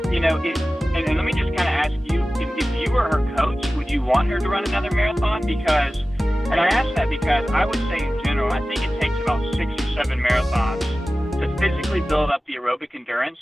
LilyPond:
<<
  \new Staff \with { instrumentName = "Analog synth lead" } { \time 4/4 \key bes \minor \tempo 4 = 117 bes'8 des''4 c''8 bes'4. r8 | aes'8 c''8 bes'8 aes'4. r4 | f'8 aes'8 ges'8 f'4. r4 | bes'8 des''8 c''8 bes'8 bes'8 des''8 c''8 bes'8 |
aes'8 c''8 bes'8 bes'4. r4 | des''8 bes'4 aes'8 aes'8 c''8 des''8. r16 | }
  \new Staff \with { instrumentName = "Synth keys" } { \time 4/4 \key bes \minor <bes ees' ges'>4. r8 <bes ees' ges'>4. r8 | <bes des' f'>4. r8 <bes des' f'>4. r8 | <bes d' f'>4. r8 <bes d' f'>4. r8 | <bes ees' aes'>4. r8 <bes ees' aes'>4. r8 |
<bes ees' aes'>4. r8 <bes ees' aes'>4. r8 | <des' f' aes'>4. r8 <des' f' aes'>4. r8 | }
  \new Staff \with { instrumentName = "Synth arpeggio sound" } { \time 4/4 \key bes \minor ges8 bes8 ees'8 f'8 ges'8 ges8 bes8 r8 | aes8 bes8 des'8 f'8 aes'8 aes8 bes8 r8 | aes8 bes8 d'8 f'8 aes'8 aes8 bes8 r8 | aes8 bes8 ees'8 aes'8 aes''8 aes8 bes8 r8 |
aes8 bes8 ees'8 aes'8 aes''8 aes8 bes8 r8 | f8 aes8 des'8 ees'8 f'8 f8 aes8 r8 | }
  \new Staff \with { instrumentName = "String machine" } { \clef bass \time 4/4 \key bes \minor r1 | r1 | r1 | r1 |
r1 | <des f ees'>1 | }
  \new Staff \with { instrumentName = "Analog synth bass" } { \clef bass \time 4/4 \key bes \minor ees,4 ees,8 ees,8 ees,8 ees,8 ees,8 aes,,8 | bes,,4 bes,,8 bes,,8 bes,,8 bes,,8 bes,,8 aes,,8 | bes,,4 bes,,8 bes,,8 bes,,8 bes,,8 bes,,8 ges,,8 | aes,,4 aes,,8 aes,,8 aes,,8 aes,,8 aes,,8 ges,,8 |
aes,,4 aes,,8 aes,,8 aes,,8 aes,,8 aes,,8 c,8 | des,4 des,8 des,8 des,8 des,8 des,8 ges,,8 | }
  \new DrumStaff \with { instrumentName = "Drums" } \drummode { \time 4/4 <hh bd>8 hh8 <hh sn>8 <hh bd>8 <hh bd>8 <hh bd>8 <hh sn>8 hh8 | <hh bd>8 hh8 <hh sn>8 <hh bd>8 <hh bd>8 hh8 <hh sn>8 hh8 | <hh bd>8 hh8 <hh sn>8 <hh bd>8 <hh bd>8 hh8 <hh sn>8 hh8 | <hh bd>8 hh8 <hh sn>8 <hh bd>8 <hh bd>8 hh8 <hh sn>8 hh8 |
<hh bd>8 hh8 <hh sn>8 <hh bd>8 <hh bd>8 <hh bd>8 <hh sn>8 hh8 | <cymc hh bd>8 <hh bd>8 <hh sn>8 hh8 hh8 hh8 <hh sn>8 hh8 | }
>>